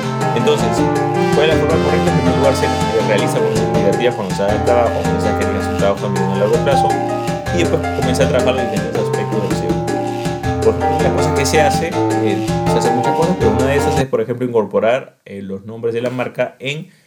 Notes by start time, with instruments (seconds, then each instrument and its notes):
Already playing: grand piano A3 A4 C5
0.02 bass clarinet C3, horn section A3 C4 D#4 A4, cowbell, high conga, short guiro, maracas
0.21 grand piano D#3 D#4 D#5, cowbell, high conga, low agogo, long guiro, maracas
0.39 bass clarinet C3, grand piano A3 A4 C5, trombone section C4, high conga, maracas
0.49 trombone section D#4
0.58 bass clarinet A#2, trombone section F4, cowbell, high conga, low timbale, low agogo, short guiro, maracas
0.77 grand piano D3 D4 D5, trombone section D4, cowbell, high conga, short guiro, maracas
0.95 cowbell, high conga, low agogo, long guiro, maracas
1.14 grand piano F3 F4 G4, horn section G3 D4 G4, high conga, maracas
1.32 cowbell, high conga, low agogo, short guiro, maracas
1.50 bass clarinet F2, grand piano D3 D4 D5, cowbell, high conga, low conga, low agogo, short guiro, maracas
1.69 grand piano F3 F4 G4, horn section C4 F4 G4 C5, cowbell, high conga, low conga, long guiro, maracas
1.88 grand piano F3 F4 G4, low agogo, maracas
2.06 bass clarinet F2, horn section D4 D5, cowbell, high conga, low agogo, short guiro, maracas
2.25 grand piano D#3 D#4 D#5, horn section A3 C4 D#4 A4, high conga, short guiro, maracas
2.44 grand piano D#3 D#4 D#5, cowbell, high conga, low agogo, long guiro, maracas
2.62 high conga, low agogo, maracas
2.81 grand piano A3 A4 C5, cowbell, high conga, low agogo, short guiro, maracas
2.99 bass clarinet C3, cowbell, high conga, high timbale, short guiro, maracas
3.18 grand piano D#3 D#4 D#5, cowbell, high conga, high timbale, low agogo, long guiro, maracas
3.36 bass clarinet C3, grand piano A3 A4 C5, high conga, maracas
3.55 bass clarinet A#2, cowbell, high conga, low timbale, low agogo, short guiro, maracas
3.74 grand piano D3 D4 D5, cowbell, high conga, low timbale, short guiro, maracas
3.92 cowbell, high conga, low agogo, long guiro, maracas
4.11 high conga, maracas
4.29 grand piano A5, cowbell, high conga, low agogo, short guiro, maracas
4.48 bass clarinet F2, grand piano G3 C4 D4 F#5, cowbell, high conga, low conga, low agogo, short guiro, maracas
4.66 grand piano G5, cowbell, high conga, long guiro, maracas
4.85 grand piano D5, high conga, low agogo, maracas
5.04 bass clarinet F2, grand piano A#4, cowbell, high conga, low timbale, low agogo, short guiro, maracas
5.23 grand piano G4, short guiro, maracas
5.41 grand piano G3 A3 D#4 A4, cowbell, high conga, low agogo, long guiro, maracas
5.60 high conga, low agogo, maracas
5.79 cowbell, high conga, low agogo, short guiro, maracas
5.97 bass clarinet C3, cowbell, high conga, short guiro, maracas
6.16 grand piano A5, cowbell, high conga, low agogo, long guiro, maracas
6.34 grand piano C5, high conga, maracas
6.53 bass clarinet A#2, grand piano D#5, cowbell, high conga, low agogo, short guiro, maracas
6.71 grand piano G5, cowbell, high conga, short guiro, maracas
6.90 grand piano G3 C4 D4 F5, cowbell, high conga, low agogo, long guiro, maracas
7.09 grand piano D#5, high conga, maracas
7.27 grand piano D5, cowbell, high conga, low agogo, short guiro, maracas
7.46 bass clarinet F2, grand piano C5, cowbell, high conga, low conga, low agogo, short guiro, maracas
7.65 grand piano D5, cowbell, high conga, long guiro, maracas
7.83 grand piano F5, high conga, low agogo, maracas
8.01 bass clarinet F2, grand piano E5, cowbell, high conga, low timbale, low agogo, short guiro, maracas
8.21 grand piano D5, high conga, short guiro, maracas
8.39 grand piano G3 A3 D#4 D#5, cowbell, high conga, low agogo, long guiro, maracas
8.58 grand piano D5, high conga, low agogo, maracas
8.76 grand piano C5, cowbell, high conga, low agogo, short guiro, maracas
8.94 bass clarinet C3, grand piano A4, cowbell, high bongo, high conga, short guiro, maracas
9.13 cowbell, high bongo, high conga, low agogo, long guiro, maracas
9.31 grand piano G3 A3 D#4, low bongo, high conga, maracas
9.50 bass clarinet A#2, cowbell, low bongo, high conga, low agogo, short guiro, maracas
9.69 cowbell, low bongo, high conga, short guiro, maracas
9.87 grand piano G3 C4 D4, cowbell, high conga, low agogo, long guiro, maracas
10.07 high conga, maracas
10.25 cowbell, high conga, low agogo, short guiro, maracas
10.43 bass clarinet F2, cowbell, high conga, low conga, low agogo, short guiro, maracas
10.62 cowbell, high conga, long guiro, maracas
10.80 grand piano G4 A#4 D5 G5, high conga, low agogo, maracas
10.99 bass clarinet F2, grand piano F4 A#4 D5 F5, cowbell, high conga, low timbale, low agogo, short guiro, maracas
11.18 grand piano A4 D#5 F5 A5, short guiro, maracas
11.36 cowbell, high conga, low agogo, long guiro, maracas
11.54 grand piano G3 A3 D#4 G4 G5, high conga, low agogo, maracas
11.73 cowbell, high conga, low agogo, short guiro, maracas
11.92 bass clarinet A2, grand piano A4 D#5 F5 A5, cowbell, high conga, short guiro, maracas
12.10 grand piano G3 A3 D#4, cowbell, high conga, low agogo, long guiro, maracas
12.29 high conga, maracas
12.47 bass clarinet A#2, cowbell, high conga, low agogo, short guiro, maracas
12.66 grand piano A4 D#5 F5 A5, cowbell, high conga, short guiro, maracas
12.85 grand piano G4 A#4 D5 G5, cowbell, high conga, low agogo, long guiro, maracas
13.03 grand piano G3 C4 D4 A#4 F5 G5 A#5, high conga, maracas
13.22 cowbell, high conga, low agogo, short guiro, maracas
13.40 bass clarinet F2, grand piano A4 A5, cowbell, high conga, low conga, low agogo, short guiro, maracas
13.59 cowbell, high conga, long guiro, maracas
13.78 grand piano G3 C4 D4 A#4 F5 G5 A#5, high conga, low agogo, maracas
13.96 bass clarinet F2, cowbell, high conga, low agogo, short guiro, maracas